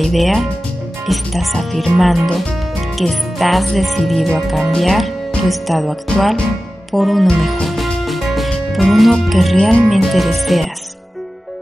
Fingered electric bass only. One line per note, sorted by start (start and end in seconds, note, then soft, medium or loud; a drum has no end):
0.04 0.52 A#1 loud
0.64 0.88 A#2 medium
0.94 muted fingered electric bass stroke soft
1.10 1.35 A#1 medium
1.53 1.79 A#2 medium
2.02 2.13 G#1 medium
2.33 muted fingered electric bass stroke soft
2.46 2.95 A#1 medium
3.07 3.31 A#2 medium
3.38 muted fingered electric bass stroke soft
3.53 3.78 A#1 medium
3.98 4.22 A#2 medium
4.43 4.55 G#1 medium
4.74 muted fingered electric bass stroke soft
4.87 5.00 A#1 medium
5.34 5.45 A#1 medium
6.08 6.21 A#1 medium
6.39 6.51 A#1 medium
7.30 7.54 A#1 medium
7.78 8.01 A#1 medium
8.22 8.58 A#1 medium
8.68 8.92 G2 medium
9.11 9.48 F2 loud
9.57 9.68 G2 medium
9.72 9.96 A#2 medium
10.18 10.42 A#1 medium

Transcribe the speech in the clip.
idea, estás afirmando que estás decidido a cambiar tu estado actual por uno mejor, por uno que realmente deseas.